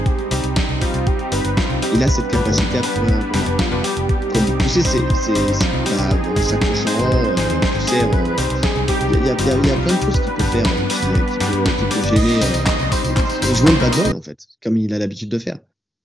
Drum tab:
CC |----------------|----------------|----------------|----------------|
HH |xxoxxxoxxxoxxxox|xxoxxxoxxxoxxxox|xxoxxxoxxxoxxxox|xxoxxxoxxxoxxxox|
TB |----------------|----------------|----------------|----------------|
CP |----------------|----------------|----------------|----------------|
SD |----o-------o---|----o-----o-o---|----o-------o---|----o-----o-o---|
BD |o---o-o-o---o---|o-o-o---o---o---|o---o-o-o---o---|o-o-o---o---o---|

CC |----------------|----------------|x---------------|
HH |xxoxxxoxxxoxxxox|xxoxxxoxxxoxxxox|xxoxx-oxxxoxxxox|
TB |----------------|----------------|xxxxxxxxxxxxxxxx|
CP |----------------|----------------|----x---x---x---|
SD |----o-------o---|----o-----o-o---|----o-------o---|
BD |o---o-o-o---o---|o-o-o---o---o---|o---o-o-o---o---|